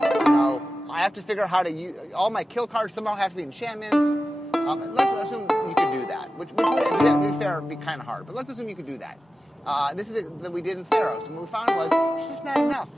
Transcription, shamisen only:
0.03 0.10 D5 soft
0.03 0.19 E5 soft
0.11 0.14 C5 soft
0.15 0.19 A4 soft
0.20 0.26 E4 soft
0.20 0.36 G4 soft
0.26 2.06 D4 medium
3.92 4.53 D4 medium
4.54 4.97 E4 medium
4.99 5.48 G4 medium
5.50 5.76 A4 medium
5.77 6.29 G4 medium
6.29 6.55 E4 medium
6.58 6.94 E4 medium
6.64 6.72 A5 soft
6.64 6.81 C6 soft
6.72 6.77 G5 soft
6.77 6.85 D5 soft
6.77 6.80 E5 soft
6.86 6.91 C5 soft
6.91 7.00 G4 soft
6.91 7.09 A4 soft
7.00 9.40 D4 soft
7.00 7.18 E4 soft
10.92 11.66 A4 medium
11.68 11.88 G4 medium
11.91 12.52 E4 medium
12.56 12.73 D4 medium

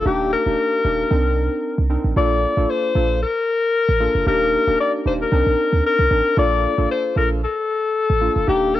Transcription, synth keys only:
0.06 0.43 A#3 loud
0.06 0.43 D4 medium
0.06 0.43 D#4 medium
0.06 0.43 G4 loud
0.46 0.82 A#3 medium
0.46 0.82 D4 medium
0.46 0.82 D#4 medium
0.46 0.82 G4 medium
0.84 1.09 A#3 medium
0.84 1.09 D4 medium
0.84 1.09 D#4 medium
0.84 1.09 G4 medium
1.11 1.84 C4 medium
1.11 1.84 D4 medium
1.11 1.84 D#4 medium
1.11 1.84 A#4 loud
1.90 2.14 C4 medium
1.90 2.14 D4 medium
1.90 2.14 D#4 medium
1.90 2.14 A#4 medium
2.16 2.53 A#3 medium
2.16 2.54 D4 medium
2.16 2.54 F4 medium
2.16 2.54 A4 loud
2.57 2.92 A#3 medium
2.57 2.92 D4 medium
2.57 2.92 F4 medium
2.57 2.92 A4 medium
2.95 3.19 A#3 medium
2.95 3.20 D4 medium
2.95 3.20 F4 medium
2.95 3.20 A4 medium
4.00 4.25 A#3 medium
4.00 4.25 D4 medium
4.00 4.25 F4 medium
4.00 4.25 A4 medium
4.26 4.64 A#3 loud
4.26 4.64 D4 medium
4.26 4.64 D#4 medium
4.26 4.64 G4 loud
4.67 5.03 A#3 medium
4.67 5.03 D4 medium
4.67 5.03 D#4 medium
4.67 5.03 G4 medium
5.05 5.30 A#3 medium
5.05 5.30 D4 medium
5.05 5.30 D#4 medium
5.05 5.30 G4 medium
5.32 6.05 C4 medium
5.32 6.05 D4 medium
5.32 6.05 D#4 medium
5.32 6.05 A#4 loud
6.11 6.35 C4 medium
6.11 6.35 D4 medium
6.11 6.35 D#4 medium
6.11 6.36 A#4 medium
6.37 6.74 A#3 loud
6.37 6.75 D4 medium
6.37 6.75 F4 medium
6.37 6.75 A4 loud
6.78 7.13 A#3 medium
6.78 7.13 D4 medium
6.78 7.13 F4 medium
6.78 7.14 A4 medium
7.16 7.41 A#3 medium
7.16 7.41 D4 medium
7.16 7.41 F4 medium
7.16 7.41 A4 medium
8.21 8.46 A#3 medium
8.21 8.46 D4 medium
8.21 8.46 F4 medium
8.21 8.46 A4 medium
8.47 8.80 A#3 loud
8.47 8.80 D4 medium
8.47 8.80 D#4 medium
8.47 8.80 G4 loud

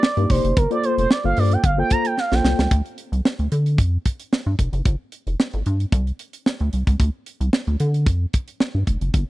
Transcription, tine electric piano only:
0.17 0.53 A#3 medium
0.17 0.53 D#4 medium
0.17 0.53 G4 medium
0.17 0.53 D5 medium
0.71 1.06 A#3 medium
0.71 1.06 F4 medium
0.71 1.06 A4 medium
0.71 1.07 C5 medium
1.24 1.60 A#3 medium
1.24 1.60 F4 medium
1.24 1.60 A4 medium
1.24 1.60 C5 medium
1.78 2.13 A#3 medium
1.78 2.14 F4 medium
1.78 2.14 A4 medium
1.78 2.14 C5 loud
2.32 2.67 A#3 medium
2.32 2.67 F4 medium
2.32 2.68 A4 medium
2.32 2.68 C5 medium

